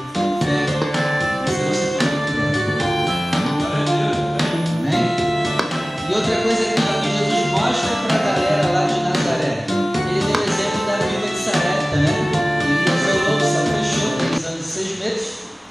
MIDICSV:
0, 0, Header, 1, 5, 480
1, 0, Start_track
1, 0, Key_signature, -1, "minor"
1, 0, Tempo, 530035
1, 377, Time_signature, 9, 3, 24, 8
1, 13022, End_track
2, 0, Start_track
2, 0, Title_t, "Violin"
2, 0, Program_c, 0, 40
2, 380, Note_on_c, 0, 74, 69
2, 612, Note_on_c, 0, 72, 73
2, 626, Note_off_c, 0, 74, 0
2, 841, Note_off_c, 0, 72, 0
2, 847, Note_on_c, 0, 74, 80
2, 1298, Note_off_c, 0, 74, 0
2, 1331, Note_on_c, 0, 72, 83
2, 1801, Note_on_c, 0, 74, 72
2, 1815, Note_off_c, 0, 72, 0
2, 2533, Note_on_c, 0, 79, 81
2, 2547, Note_off_c, 0, 74, 0
2, 3075, Note_off_c, 0, 79, 0
2, 4458, Note_on_c, 0, 76, 78
2, 5659, Note_on_c, 0, 77, 82
2, 5672, Note_off_c, 0, 76, 0
2, 6134, Note_off_c, 0, 77, 0
2, 6140, Note_on_c, 0, 79, 86
2, 6381, Note_on_c, 0, 77, 84
2, 6395, Note_off_c, 0, 79, 0
2, 6865, Note_on_c, 0, 76, 73
2, 6878, Note_off_c, 0, 77, 0
2, 7344, Note_on_c, 0, 77, 69
2, 7358, Note_off_c, 0, 76, 0
2, 7879, Note_off_c, 0, 77, 0
2, 9498, Note_on_c, 0, 69, 85
2, 9976, Note_on_c, 0, 72, 84
2, 9990, Note_off_c, 0, 69, 0
2, 10100, Note_on_c, 0, 76, 84
2, 10113, Note_off_c, 0, 72, 0
2, 10457, Note_on_c, 0, 74, 85
2, 10470, Note_off_c, 0, 76, 0
2, 10932, Note_on_c, 0, 69, 77
2, 10945, Note_off_c, 0, 74, 0
2, 11165, Note_on_c, 0, 74, 81
2, 11179, Note_off_c, 0, 69, 0
2, 12850, Note_off_c, 0, 74, 0
2, 13022, End_track
3, 0, Start_track
3, 0, Title_t, "Harpsichord"
3, 0, Program_c, 1, 6
3, 136, Note_on_c, 1, 65, 64
3, 348, Note_off_c, 1, 65, 0
3, 379, Note_on_c, 1, 66, 80
3, 589, Note_off_c, 1, 66, 0
3, 619, Note_on_c, 1, 62, 63
3, 830, Note_off_c, 1, 62, 0
3, 862, Note_on_c, 1, 60, 76
3, 1072, Note_off_c, 1, 60, 0
3, 1099, Note_on_c, 1, 60, 68
3, 1310, Note_off_c, 1, 60, 0
3, 1342, Note_on_c, 1, 66, 79
3, 1763, Note_off_c, 1, 66, 0
3, 1829, Note_on_c, 1, 62, 77
3, 2246, Note_off_c, 1, 62, 0
3, 2309, Note_on_c, 1, 66, 64
3, 2515, Note_off_c, 1, 66, 0
3, 2546, Note_on_c, 1, 65, 76
3, 2753, Note_off_c, 1, 65, 0
3, 2787, Note_on_c, 1, 64, 63
3, 2993, Note_off_c, 1, 64, 0
3, 3026, Note_on_c, 1, 62, 71
3, 3233, Note_off_c, 1, 62, 0
3, 3266, Note_on_c, 1, 62, 62
3, 3473, Note_off_c, 1, 62, 0
3, 3503, Note_on_c, 1, 65, 70
3, 3922, Note_off_c, 1, 65, 0
3, 3983, Note_on_c, 1, 62, 73
3, 4402, Note_off_c, 1, 62, 0
3, 4460, Note_on_c, 1, 65, 67
3, 4669, Note_off_c, 1, 65, 0
3, 4698, Note_on_c, 1, 65, 78
3, 4908, Note_off_c, 1, 65, 0
3, 4944, Note_on_c, 1, 62, 63
3, 5151, Note_off_c, 1, 62, 0
3, 5181, Note_on_c, 1, 60, 67
3, 5389, Note_off_c, 1, 60, 0
3, 5418, Note_on_c, 1, 60, 66
3, 5628, Note_off_c, 1, 60, 0
3, 5654, Note_on_c, 1, 65, 70
3, 6077, Note_off_c, 1, 65, 0
3, 6137, Note_on_c, 1, 62, 75
3, 6558, Note_off_c, 1, 62, 0
3, 6616, Note_on_c, 1, 65, 64
3, 6826, Note_off_c, 1, 65, 0
3, 6859, Note_on_c, 1, 65, 76
3, 7068, Note_off_c, 1, 65, 0
3, 7099, Note_on_c, 1, 62, 58
3, 7308, Note_off_c, 1, 62, 0
3, 7343, Note_on_c, 1, 60, 72
3, 7550, Note_off_c, 1, 60, 0
3, 7580, Note_on_c, 1, 60, 64
3, 7788, Note_off_c, 1, 60, 0
3, 7812, Note_on_c, 1, 65, 79
3, 8235, Note_off_c, 1, 65, 0
3, 8296, Note_on_c, 1, 62, 78
3, 8717, Note_off_c, 1, 62, 0
3, 8772, Note_on_c, 1, 65, 67
3, 8984, Note_off_c, 1, 65, 0
3, 9012, Note_on_c, 1, 66, 80
3, 9224, Note_off_c, 1, 66, 0
3, 9255, Note_on_c, 1, 62, 67
3, 9466, Note_off_c, 1, 62, 0
3, 9494, Note_on_c, 1, 60, 73
3, 9705, Note_off_c, 1, 60, 0
3, 9733, Note_on_c, 1, 60, 65
3, 9945, Note_off_c, 1, 60, 0
3, 9971, Note_on_c, 1, 66, 75
3, 10395, Note_off_c, 1, 66, 0
3, 10451, Note_on_c, 1, 62, 73
3, 10875, Note_off_c, 1, 62, 0
3, 10933, Note_on_c, 1, 66, 67
3, 11145, Note_off_c, 1, 66, 0
3, 11171, Note_on_c, 1, 65, 73
3, 11384, Note_off_c, 1, 65, 0
3, 11416, Note_on_c, 1, 62, 63
3, 11627, Note_off_c, 1, 62, 0
3, 11663, Note_on_c, 1, 60, 69
3, 11871, Note_off_c, 1, 60, 0
3, 11902, Note_on_c, 1, 60, 64
3, 12111, Note_off_c, 1, 60, 0
3, 12140, Note_on_c, 1, 65, 77
3, 12560, Note_off_c, 1, 65, 0
3, 12618, Note_on_c, 1, 62, 83
3, 13022, Note_off_c, 1, 62, 0
3, 13022, End_track
4, 0, Start_track
4, 0, Title_t, "Fingered electric bass"
4, 0, Program_c, 2, 33
4, 137, Note_on_c, 2, 43, 63
4, 240, Note_off_c, 2, 43, 0
4, 372, Note_on_c, 2, 38, 85
4, 738, Note_off_c, 2, 38, 0
4, 738, Note_on_c, 2, 50, 90
4, 1047, Note_off_c, 2, 50, 0
4, 1097, Note_on_c, 2, 36, 91
4, 1406, Note_off_c, 2, 36, 0
4, 1461, Note_on_c, 2, 36, 68
4, 1665, Note_off_c, 2, 36, 0
4, 1819, Note_on_c, 2, 38, 87
4, 2024, Note_off_c, 2, 38, 0
4, 2064, Note_on_c, 2, 50, 85
4, 2267, Note_off_c, 2, 50, 0
4, 2420, Note_on_c, 2, 38, 79
4, 2522, Note_off_c, 2, 38, 0
4, 2537, Note_on_c, 2, 38, 94
4, 2742, Note_off_c, 2, 38, 0
4, 2778, Note_on_c, 2, 41, 72
4, 3135, Note_off_c, 2, 41, 0
4, 3135, Note_on_c, 2, 50, 68
4, 3238, Note_off_c, 2, 50, 0
4, 3375, Note_on_c, 2, 50, 79
4, 3684, Note_off_c, 2, 50, 0
4, 3739, Note_on_c, 2, 38, 69
4, 4046, Note_off_c, 2, 38, 0
4, 4102, Note_on_c, 2, 52, 71
4, 4305, Note_off_c, 2, 52, 0
4, 4466, Note_on_c, 2, 47, 65
4, 4564, Note_off_c, 2, 47, 0
4, 4695, Note_on_c, 2, 38, 73
4, 5065, Note_off_c, 2, 38, 0
4, 5065, Note_on_c, 2, 50, 79
4, 5369, Note_off_c, 2, 50, 0
4, 5413, Note_on_c, 2, 36, 85
4, 5722, Note_off_c, 2, 36, 0
4, 5782, Note_on_c, 2, 36, 72
4, 5985, Note_off_c, 2, 36, 0
4, 6139, Note_on_c, 2, 38, 87
4, 6342, Note_off_c, 2, 38, 0
4, 6376, Note_on_c, 2, 50, 76
4, 6580, Note_off_c, 2, 50, 0
4, 6734, Note_on_c, 2, 38, 73
4, 6939, Note_off_c, 2, 38, 0
4, 7093, Note_on_c, 2, 36, 69
4, 7454, Note_on_c, 2, 50, 76
4, 7468, Note_off_c, 2, 36, 0
4, 7557, Note_off_c, 2, 50, 0
4, 7693, Note_on_c, 2, 50, 79
4, 8002, Note_off_c, 2, 50, 0
4, 8053, Note_on_c, 2, 38, 74
4, 8362, Note_off_c, 2, 38, 0
4, 8414, Note_on_c, 2, 48, 74
4, 8620, Note_off_c, 2, 48, 0
4, 8770, Note_on_c, 2, 43, 63
4, 8874, Note_off_c, 2, 43, 0
4, 9009, Note_on_c, 2, 38, 85
4, 9369, Note_off_c, 2, 38, 0
4, 9369, Note_on_c, 2, 50, 83
4, 9680, Note_off_c, 2, 50, 0
4, 9727, Note_on_c, 2, 36, 92
4, 10038, Note_off_c, 2, 36, 0
4, 10091, Note_on_c, 2, 36, 75
4, 10298, Note_off_c, 2, 36, 0
4, 10453, Note_on_c, 2, 38, 86
4, 10659, Note_off_c, 2, 38, 0
4, 10690, Note_on_c, 2, 50, 77
4, 10898, Note_off_c, 2, 50, 0
4, 11056, Note_on_c, 2, 38, 79
4, 11158, Note_off_c, 2, 38, 0
4, 11175, Note_on_c, 2, 38, 95
4, 11381, Note_off_c, 2, 38, 0
4, 11411, Note_on_c, 2, 36, 75
4, 11783, Note_on_c, 2, 50, 72
4, 11796, Note_off_c, 2, 36, 0
4, 11882, Note_off_c, 2, 50, 0
4, 12022, Note_on_c, 2, 50, 80
4, 12328, Note_off_c, 2, 50, 0
4, 12375, Note_on_c, 2, 38, 76
4, 12684, Note_off_c, 2, 38, 0
4, 12735, Note_on_c, 2, 48, 68
4, 12941, Note_off_c, 2, 48, 0
4, 13022, End_track
5, 0, Start_track
5, 0, Title_t, "Drums"
5, 133, Note_on_c, 9, 38, 32
5, 133, Note_on_c, 9, 42, 51
5, 224, Note_off_c, 9, 38, 0
5, 224, Note_off_c, 9, 42, 0
5, 373, Note_on_c, 9, 36, 100
5, 373, Note_on_c, 9, 42, 75
5, 464, Note_off_c, 9, 36, 0
5, 464, Note_off_c, 9, 42, 0
5, 611, Note_on_c, 9, 42, 57
5, 613, Note_on_c, 9, 36, 67
5, 702, Note_off_c, 9, 42, 0
5, 704, Note_off_c, 9, 36, 0
5, 854, Note_on_c, 9, 38, 81
5, 854, Note_on_c, 9, 42, 66
5, 944, Note_off_c, 9, 38, 0
5, 944, Note_off_c, 9, 42, 0
5, 1091, Note_on_c, 9, 42, 54
5, 1094, Note_on_c, 9, 36, 67
5, 1181, Note_off_c, 9, 42, 0
5, 1185, Note_off_c, 9, 36, 0
5, 1329, Note_on_c, 9, 42, 77
5, 1333, Note_on_c, 9, 36, 93
5, 1420, Note_off_c, 9, 42, 0
5, 1424, Note_off_c, 9, 36, 0
5, 1571, Note_on_c, 9, 42, 59
5, 1662, Note_off_c, 9, 42, 0
5, 1815, Note_on_c, 9, 38, 91
5, 1815, Note_on_c, 9, 42, 71
5, 1906, Note_off_c, 9, 38, 0
5, 1906, Note_off_c, 9, 42, 0
5, 2058, Note_on_c, 9, 42, 57
5, 2148, Note_off_c, 9, 42, 0
5, 2299, Note_on_c, 9, 42, 51
5, 2390, Note_off_c, 9, 42, 0
5, 2535, Note_on_c, 9, 42, 71
5, 2536, Note_on_c, 9, 36, 91
5, 2625, Note_off_c, 9, 42, 0
5, 2627, Note_off_c, 9, 36, 0
5, 2778, Note_on_c, 9, 36, 66
5, 2779, Note_on_c, 9, 42, 51
5, 2868, Note_off_c, 9, 36, 0
5, 2870, Note_off_c, 9, 42, 0
5, 3014, Note_on_c, 9, 38, 77
5, 3014, Note_on_c, 9, 42, 64
5, 3105, Note_off_c, 9, 38, 0
5, 3105, Note_off_c, 9, 42, 0
5, 3257, Note_on_c, 9, 36, 59
5, 3258, Note_on_c, 9, 42, 47
5, 3348, Note_off_c, 9, 36, 0
5, 3348, Note_off_c, 9, 42, 0
5, 3500, Note_on_c, 9, 42, 68
5, 3591, Note_off_c, 9, 42, 0
5, 3738, Note_on_c, 9, 36, 69
5, 3741, Note_on_c, 9, 42, 54
5, 3828, Note_off_c, 9, 36, 0
5, 3832, Note_off_c, 9, 42, 0
5, 3980, Note_on_c, 9, 38, 81
5, 3980, Note_on_c, 9, 42, 61
5, 4070, Note_off_c, 9, 38, 0
5, 4070, Note_off_c, 9, 42, 0
5, 4219, Note_on_c, 9, 42, 50
5, 4310, Note_off_c, 9, 42, 0
5, 4455, Note_on_c, 9, 42, 51
5, 4546, Note_off_c, 9, 42, 0
5, 4691, Note_on_c, 9, 42, 71
5, 4694, Note_on_c, 9, 36, 102
5, 4782, Note_off_c, 9, 42, 0
5, 4785, Note_off_c, 9, 36, 0
5, 4933, Note_on_c, 9, 42, 59
5, 4934, Note_on_c, 9, 36, 66
5, 5024, Note_off_c, 9, 42, 0
5, 5025, Note_off_c, 9, 36, 0
5, 5172, Note_on_c, 9, 38, 85
5, 5172, Note_on_c, 9, 42, 63
5, 5263, Note_off_c, 9, 38, 0
5, 5263, Note_off_c, 9, 42, 0
5, 5413, Note_on_c, 9, 42, 49
5, 5414, Note_on_c, 9, 36, 64
5, 5504, Note_off_c, 9, 36, 0
5, 5504, Note_off_c, 9, 42, 0
5, 5652, Note_on_c, 9, 42, 80
5, 5654, Note_on_c, 9, 36, 98
5, 5743, Note_off_c, 9, 42, 0
5, 5744, Note_off_c, 9, 36, 0
5, 5891, Note_on_c, 9, 42, 64
5, 5982, Note_off_c, 9, 42, 0
5, 6131, Note_on_c, 9, 38, 86
5, 6131, Note_on_c, 9, 42, 68
5, 6222, Note_off_c, 9, 38, 0
5, 6222, Note_off_c, 9, 42, 0
5, 6372, Note_on_c, 9, 42, 54
5, 6462, Note_off_c, 9, 42, 0
5, 6612, Note_on_c, 9, 42, 52
5, 6702, Note_off_c, 9, 42, 0
5, 6851, Note_on_c, 9, 42, 69
5, 6852, Note_on_c, 9, 36, 91
5, 6942, Note_off_c, 9, 42, 0
5, 6943, Note_off_c, 9, 36, 0
5, 7090, Note_on_c, 9, 42, 55
5, 7092, Note_on_c, 9, 36, 66
5, 7181, Note_off_c, 9, 42, 0
5, 7183, Note_off_c, 9, 36, 0
5, 7332, Note_on_c, 9, 38, 82
5, 7332, Note_on_c, 9, 42, 58
5, 7422, Note_off_c, 9, 38, 0
5, 7422, Note_off_c, 9, 42, 0
5, 7572, Note_on_c, 9, 36, 65
5, 7574, Note_on_c, 9, 42, 50
5, 7662, Note_off_c, 9, 36, 0
5, 7664, Note_off_c, 9, 42, 0
5, 7811, Note_on_c, 9, 36, 94
5, 7813, Note_on_c, 9, 42, 70
5, 7902, Note_off_c, 9, 36, 0
5, 7904, Note_off_c, 9, 42, 0
5, 8049, Note_on_c, 9, 42, 52
5, 8139, Note_off_c, 9, 42, 0
5, 8284, Note_on_c, 9, 38, 86
5, 8284, Note_on_c, 9, 42, 67
5, 8374, Note_off_c, 9, 38, 0
5, 8374, Note_off_c, 9, 42, 0
5, 8530, Note_on_c, 9, 42, 49
5, 8621, Note_off_c, 9, 42, 0
5, 8769, Note_on_c, 9, 42, 57
5, 8859, Note_off_c, 9, 42, 0
5, 9005, Note_on_c, 9, 42, 65
5, 9008, Note_on_c, 9, 36, 98
5, 9095, Note_off_c, 9, 42, 0
5, 9098, Note_off_c, 9, 36, 0
5, 9246, Note_on_c, 9, 42, 50
5, 9247, Note_on_c, 9, 36, 65
5, 9336, Note_off_c, 9, 42, 0
5, 9338, Note_off_c, 9, 36, 0
5, 9486, Note_on_c, 9, 38, 84
5, 9486, Note_on_c, 9, 42, 68
5, 9576, Note_off_c, 9, 38, 0
5, 9576, Note_off_c, 9, 42, 0
5, 9728, Note_on_c, 9, 36, 60
5, 9728, Note_on_c, 9, 42, 51
5, 9818, Note_off_c, 9, 36, 0
5, 9819, Note_off_c, 9, 42, 0
5, 9969, Note_on_c, 9, 36, 96
5, 9970, Note_on_c, 9, 38, 28
5, 9970, Note_on_c, 9, 42, 75
5, 10059, Note_off_c, 9, 36, 0
5, 10060, Note_off_c, 9, 38, 0
5, 10060, Note_off_c, 9, 42, 0
5, 10211, Note_on_c, 9, 42, 55
5, 10301, Note_off_c, 9, 42, 0
5, 10448, Note_on_c, 9, 38, 82
5, 10448, Note_on_c, 9, 42, 75
5, 10539, Note_off_c, 9, 38, 0
5, 10539, Note_off_c, 9, 42, 0
5, 10690, Note_on_c, 9, 42, 56
5, 10780, Note_off_c, 9, 42, 0
5, 10930, Note_on_c, 9, 42, 55
5, 11021, Note_off_c, 9, 42, 0
5, 11170, Note_on_c, 9, 42, 74
5, 11171, Note_on_c, 9, 36, 95
5, 11260, Note_off_c, 9, 42, 0
5, 11262, Note_off_c, 9, 36, 0
5, 11412, Note_on_c, 9, 36, 69
5, 11414, Note_on_c, 9, 42, 53
5, 11503, Note_off_c, 9, 36, 0
5, 11505, Note_off_c, 9, 42, 0
5, 11654, Note_on_c, 9, 38, 82
5, 11654, Note_on_c, 9, 42, 64
5, 11744, Note_off_c, 9, 38, 0
5, 11744, Note_off_c, 9, 42, 0
5, 11893, Note_on_c, 9, 36, 67
5, 11893, Note_on_c, 9, 42, 50
5, 11984, Note_off_c, 9, 36, 0
5, 11984, Note_off_c, 9, 42, 0
5, 12133, Note_on_c, 9, 42, 70
5, 12224, Note_off_c, 9, 42, 0
5, 12370, Note_on_c, 9, 38, 30
5, 12370, Note_on_c, 9, 42, 57
5, 12373, Note_on_c, 9, 36, 73
5, 12461, Note_off_c, 9, 38, 0
5, 12461, Note_off_c, 9, 42, 0
5, 12464, Note_off_c, 9, 36, 0
5, 12611, Note_on_c, 9, 38, 47
5, 12611, Note_on_c, 9, 42, 67
5, 12702, Note_off_c, 9, 38, 0
5, 12702, Note_off_c, 9, 42, 0
5, 12855, Note_on_c, 9, 38, 66
5, 12855, Note_on_c, 9, 42, 49
5, 12946, Note_off_c, 9, 38, 0
5, 12946, Note_off_c, 9, 42, 0
5, 12976, Note_on_c, 9, 38, 64
5, 13022, Note_off_c, 9, 38, 0
5, 13022, End_track
0, 0, End_of_file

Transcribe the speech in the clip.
fé. Você não se torne incrédulo. Glória a Deus, amém. Amém? E outra coisa aqui, ó, que Jesus mostra para a galera lá de Nazaré. Ele deu o exemplo da viúva de Sarepta, né? Elias orou, o céu fechou, três anos e seis meses,